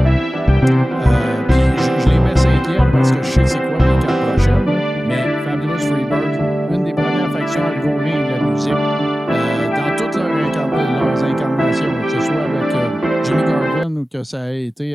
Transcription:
<<
  \new Staff \with { instrumentName = "Supersaw synth" } { \time 4/4 \key g \major \tempo 4 = 104 <e' e''>8 r16 <g' g''>16 <c' c''>16 r8 <b b'>8 r16 <c' c''>16 r4 r16 | <c' c''>8 r16 <b b'>16 <c' c''>16 r8 <c' c''>8 r16 <c' c''>16 r8. <b b'>16 r16 | <d' d''>8 r16 <e' e''>16 <d' d''>16 r8 <d' d''>8 r16 <e' e''>16 r4 r16 | <d' d''>8 r16 <e' e''>16 <d' d''>16 r8 <d' d''>8. r8 <d' d''>8. r16 |
<e' e''>8 r16 <g' g''>16 <e' e''>16 r8 <e' e''>8 r16 <g' g''>16 r4 r16 | <e' e''>8 r16 <g' g''>16 <e' e''>16 r8 <d' d''>8 r16 <c' c''>16 r8. <c' c''>16 r16 | }
  \new Staff \with { instrumentName = "Grand piano" } { \clef bass \time 4/4 \key g \major <e g b c'>8 <e g b d'>8 <e g b c'>8 <e g b c'>8 <e g b c'>8 <e g b c'>8 <e g b c'>8 <e g b c'>8 | <e g b c'>8 <e g b c'>8 <e g b d'>8 <e g b c'>8 <e g b c'>8 <e g b c'>8 <e g b c'>8 <e g b c'>8 | <d g a d'>8 <d g a d'>8 <d g a e'>8 <d g a d'>8 <d g a d'>8 <d g a d'>8 <d g a d'>8 <d g a d'>8 | <d g a b>8 <d g a d'>8 <d g a e'>8 <d g a d'>8 <d g a d'>8 <d g a d'>8 <d g a d'>8 <d g a d'>8 |
<e g a c'>8 <e g a d'>8 <e g a d'>8 <e g a c'>8 <e g a c'>8 <e g a b>8 <e g a c'>8 <e g a c'>8 | <e g a c'>8 <e g a c'>8 <e g a c'>8 <e g a c'>8 <e g a d'>8 <e g a c'>8 <e g a c'>8 <e g a c'>8 | }
  \new Staff \with { instrumentName = "Fretless electric bass" } { \clef bass \time 4/4 \key g \major c,8 r16 c,16 c8 r16 c,16 r8 c,8 r8 b,,8 | c,8 r16 c,16 c8 r16 c,16 r8 c,8 r8 fis,,8 | r1 | r1 |
r1 | r1 | }
>>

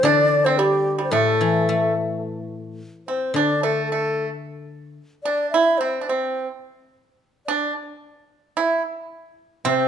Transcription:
<<
  \new Staff \with { instrumentName = "Xiao" } { \time 2/4 \tempo 4 = 109 d''8. c''16 g'8.~ g'32 c''32 | a'4. r8 | r4. c''8 | d''8 a'8 a'8. r16 |
r4. d''8 | e''8 c''8 c''8. r16 | r4. d''8 | r4. e''8 |
r4. c''8 | }
  \new Staff \with { instrumentName = "Pipa" } { \time 2/4 d'8. c'16 g8. g16 | a4. r8 | r4. c'8 | d'8 a8 a8. r16 |
r4. d'8 | e'8 c'16. d'32 c'8. r16 | r4. d'8 | r4. e'8 |
r4. c'8 | }
  \new Staff \with { instrumentName = "Guzheng" } { \clef bass \time 2/4 <d e>2 | a,8 e8 a4~ | a4 r4 | d2~ |
d4 r4 | r2 | r2 | r2 |
r4. c8 | }
>>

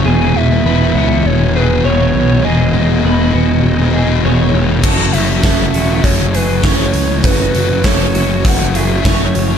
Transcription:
<<
  \new Staff \with { instrumentName = "Soft synth lead" } { \time 4/4 \key e \major \tempo 4 = 100 gis''8 e''4. cis''8 b'8 cis''4 | dis''4 dis''4 dis''4. r8 | a''8 e''4. cis''8 b'8 cis''4 | b'4 cis''4 fis''8 e''4 r8 | }
  \new Staff \with { instrumentName = "Clean electric guitar" } { \time 4/4 \key e \major gis'4 b'8 fis'4 gis'8 cis''4 | gis'4 b'8 fis'4 gis'8 cis''4 | fis'4 a'8 fis'4 gis'8 cis''4 | fis'4 a'8 fis'4 gis'8 cis''4 | }
  \new Staff \with { instrumentName = "Clean electric guitar" } { \time 4/4 \key e \major <e, b, gis b gis'>8 <gis b gis'>16 <gis b gis'>16 <e, b, gis b gis'>8 <gis b gis'>16 <gis b gis'>8 <gis b gis'>16 <gis b gis'>16 <gis b gis'>16 <e, b, gis b gis'>8 <gis b gis'>8 | <e, b, gis b gis'>8 <gis b gis'>16 <gis b gis'>16 <e, b, gis b gis'>8 <gis b gis'>16 <gis b gis'>8 <gis b gis'>16 <gis b gis'>16 <gis b gis'>16 <e, b, gis b gis'>8 <dis gis b gis'>8 | <fis, cis e a cis' fis'>8 <e a cis' fis'>16 <e a cis' fis'>16 <fis, cis e a cis' fis'>8 <e a cis' fis'>16 <e a cis' fis'>8 <e a cis' fis'>16 <e a cis' fis'>16 <e a cis' fis'>16 <fis, cis e a cis' fis'>8 <e a cis' fis'>8 | <fis, cis e a cis' fis'>8 <e a cis' fis'>16 <e a cis' fis'>16 <fis, cis e a cis' fis'>8 <e a cis' fis'>16 <e a cis' fis'>8 <e a cis' fis'>16 <e a cis' fis'>16 <e a cis' fis'>16 <fis, cis e a cis' fis'>8 <e a cis' fis'>8 | }
  \new Staff \with { instrumentName = "Distorted electric guitar" } { \clef bass \time 4/4 \key e \major <e, b, e>8 <e, b, e>16 <b, e>16 <e, b, e>8 <e, b, e>16 <b, e>8 <b, e>16 <e, b, e>16 <b, e>16 <e, b, e>16 <b, e>8 <b, e>16 | <e, b, e>8 <e, b, e>16 <b, e>16 <e, b, e>8 <e, b, e>16 <b, e>8 <b, e>16 <e, b, e>16 <b, e>16 <e, b, e>16 <b, e>8 <b, e>16 | <fis, cis fis>8 <fis, cis fis>16 <cis fis>16 <fis, cis fis>8 <fis, cis fis>16 <cis fis>8 <cis fis>16 <fis, cis fis>16 <cis fis>16 <fis, cis fis>16 <cis fis>8 <cis fis>16 | <fis, cis fis>8 <fis, cis fis>16 <cis fis>16 <fis, cis fis>8 <fis, cis fis>16 <cis fis>8 <cis fis>16 <fis, cis fis>16 <cis fis>16 <fis, cis fis>16 <cis fis>8 <cis fis>16 | }
  \new Staff \with { instrumentName = "Picked electric bass" } { \clef bass \time 4/4 \key e \major e,,8 e,,8 e,,8 cis,8 e,,4 e,,8 b,,8 | e,,8 e,,8 e,,8 e,,8 e,,4 e,,8 e,,8 | fis,,8 fis,,8 fis,,8 e,,8 fis,,4 fis,,8 cis,8 | fis,,8 fis,,8 fis,,8 fis,,8 fis,,4 fis,,8 fis,,8 | }
  \new DrumStaff \with { instrumentName = "Drums" } \drummode { \time 4/4 r4 r4 r4 r4 | r4 r4 r4 r4 | <cymc bd>8 hho8 <hho bd sn>8 hho8 <hho bd>8 hho8 <hho bd sn>8 hho8 | <hho bd>8 hho8 <hho bd sn>8 hho8 <hho bd>8 hho8 <hho bd sn>8 hho8 | }
>>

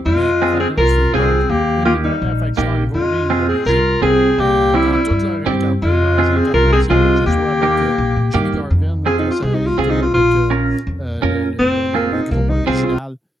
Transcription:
<<
  \new Staff \with { instrumentName = "Alto saxophone" } { \time 4/4 \key f \minor \tempo 4 = 166 f'4. aes'8 bes'4 aes'4 | g'4 f'8 ees'4. r4 | f'4. aes'8 bes'4 aes'4 | g'4 e'8 e'4. r4 |
f'4. aes'8 bes'8 aes'8 f'4 | g'2.~ g'8 r8 | r4 \tuplet 3/2 { aes'8 ees'8 f'8 aes'8 ees'8 f'8 aes'8 ees'8 f'8 } | f'4 r2. |
c'4 bes8 ees'8 bes8 ees'8 c'8 f'8 | }
  \new Staff \with { instrumentName = "Clean electric guitar" } { \time 4/4 \key f \minor r4 <c' f' aes'>8 r4. <c' f' aes'>8 r8 | r4 <bes ees' g'>8 r4. <bes ees' g'>8 r8 | r4 <c' f' aes'>8 r4. <c' f' aes'>8 r8 | r4 <c' e' g'>8 r4. <c' e' g'>8 r8 |
r4 <c' f' aes'>8 r4. <c' f' aes'>8 r8 | r4 <bes ees' g'>8 r4. <bes ees' g'>8 r8 | r4 <c' f' aes'>8 r4. <c' f' aes'>8 r8 | r4 <des' f' bes'>8 r4. <des' f' bes'>8 r8 |
r4 <c' f' aes'>8 r4. <c' f' aes'>8 r8 | }
  \new Staff \with { instrumentName = "Clarinet" } { \time 4/4 \key f \minor aes4. c'8 f'4 c'4 | bes4 bes8 g4. r4 | aes4. c'8 f'4 c'4 | bes4 g8 g4. r4 |
aes4. c'8 f'8 c'8 aes4 | bes2.~ bes8 r8 | r1 | r1 |
r1 | }
  \new Staff \with { instrumentName = "Upright bass" } { \clef bass \time 4/4 \key f \minor f,2 c,4 c,4 | ees,2 bes,,4 bes,,4 | f,2 c,4 c,4 | c,2 g,4 g,4 |
f,2 c,4 c,4 | ees,2 bes,,8 bes,8 g,8 f,8 | f,2 c,4 c,4 | bes,,2 f,4 f,4 |
f,,2 c,4 c,4 | }
>>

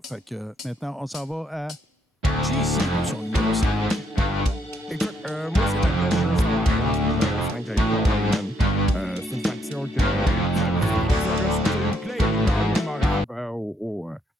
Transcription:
<<
  \new Staff \with { instrumentName = "Grand piano" } { \time 4/4 \key c \lydian \tempo 4 = 108 r1 | r1 | r1 | r1 |
r1 | <fis' a' d''>4 <fis' a' c''>4 <fis' a' b'>4 <fis' a' e''>4 | }
  \new Staff \with { instrumentName = "Tonewheel organ" } { \time 4/4 \key c \lydian r1 | <d' a' fis''>1 | <d' a' fis''>1 | <d' fis' a'>1 |
<a d' fis'>1 | <a d' fis'>1 | }
  \new Staff \with { instrumentName = "Overdriven electric guitar" } { \clef bass \time 4/4 \key c \lydian r1 | d,4 f,8 r8 a,8 gis,8 r8 g,8 | r2 g,8 f,4 a,8 | d,4 f,8 r8 a,8 gis,8 r8 g,8 |
r2 g,8 f,4 a,8 | d,4 f,8 r8 a,8 gis,8 r8 g,8 | }
  \new Staff \with { instrumentName = "Overdriven electric guitar" } { \clef bass \time 4/4 \key c \lydian r1 | d,4 f,8 r8 a,8 gis,8 r8 g,8 | r2 g,8 f,4 a,8 | d,4 f,8 r8 a,8 gis,8 r8 g,8 |
r2 g,8 f,4 a,8 | d,4 f,8 r8 a,8 gis,8 r8 g,8 | }
  \new Staff \with { instrumentName = "Picked electric bass" } { \clef bass \time 4/4 \key c \lydian r1 | d,,4 f,,8 r8 a,,8 gis,,8 r8 g,,8 | r2 g,,8 f,,4 a,,8 | d,,4 f,,8 r8 a,,8 gis,,8 r8 g,,8 |
r2 g,,8 f,,4 a,,8 | d,,4 f,,8 r8 a,,8 gis,,8 r8 g,,8 | }
  \new DrumStaff \with { instrumentName = "Drums" } \drummode { \time 4/4 hh4 hh4 hh4 hh4 | <bd cymr>8 cymr8 <cymr sn>8 cymr8 <bd cymr>8 <bd cymr>8 <cymr sn>8 <bd cymr>8 | <bd cymr>8 cymr16 sn16 <cymr sn>8 cymr8 <bd cymr>8 <bd cymr>8 <cymr sn>8 <bd cymr>8 | <bd cymr>8 cymr16 sn16 <cymr sn>8 cymr16 sn16 <bd cymr>8 <bd cymr>8 <cymr sn>8 <bd cymr>8 |
<bd cymr>8 cymr16 sn16 <cymr sn>8 cymr8 <bd cymr>8 <bd cymr>8 sn8 toml16 tomfh16 | <cymc bd>8 cymr16 sn16 <cymr sn>8 cymr16 sn16 <bd cymr>8 <bd cymr>8 <cymr sn>8 <bd cymr>8 | }
>>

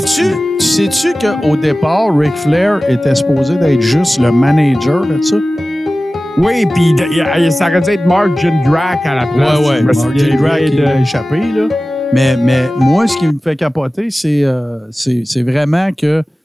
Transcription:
\new Staff \with { instrumentName = "Twelve-string acoustic guitar" } { \time 4/4 \key des \lydian \tempo 4 = 108 ees'8 f'8 ees'8 c'8 c'8 ees'8 g'4 | f'8 ees'8 des'4 des'8 f'8 g'8 f'8 | g'8 f'8 ees'4 ees'8 g'8 aes'8 g'8 | f'8 ees'8 des'4 des'8 f'8 g'8 f'8 |
g'8 f'8 ees'4 ees'8 g'8 aes'8 g'8 | f'8 ees'8 des'4 des'8 f'8 g'8 f'8 | }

